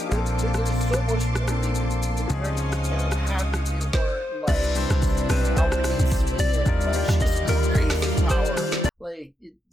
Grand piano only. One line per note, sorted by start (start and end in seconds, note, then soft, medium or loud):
0.00 0.09 F3 medium
0.00 0.11 A#3 medium
0.00 0.12 D4 medium
0.00 0.12 D#4 medium
0.00 0.13 G4 medium
0.09 1.44 F3 medium
0.09 1.45 A#3 medium
0.09 1.45 C4 medium
0.13 1.46 D4 medium
0.13 1.47 A4 medium
1.47 2.26 F3 medium
1.47 2.30 A#3 medium
1.47 2.27 C4 medium
1.47 2.30 D4 medium
1.47 2.31 A4 medium
2.28 3.89 F3 medium
2.28 3.90 C4 medium
2.28 3.90 C#4 medium
2.32 3.91 D#4 medium
2.32 3.92 G#4 medium
4.47 4.70 G3 medium
4.47 4.70 C4 medium
4.47 4.71 D4 medium
4.47 4.71 E4 medium
4.47 4.71 B4 medium
4.75 5.20 G3 medium
4.75 5.20 C4 medium
4.75 5.20 D4 medium
4.75 5.21 E4 medium
4.75 5.21 C5 medium
5.29 6.17 G3 medium
5.29 6.18 C4 medium
5.29 6.18 D4 medium
5.29 6.18 E4 medium
5.29 6.19 C5 medium
6.65 6.88 G3 medium
6.65 6.88 D4 medium
6.65 6.89 D#4 medium
6.65 6.89 F4 medium
6.65 6.89 A#4 medium
6.93 7.38 G3 medium
6.93 7.38 D4 medium
6.93 7.39 D#4 medium
6.93 7.39 F4 medium
6.93 7.39 G4 medium
7.48 8.36 G3 medium
7.48 8.36 D4 medium
7.48 8.36 D#4 medium
7.48 8.37 F4 medium
7.48 8.37 G4 medium
8.84 8.89 A3 medium
8.84 8.89 C4 medium
8.84 8.89 D4 medium
8.84 8.89 F4 medium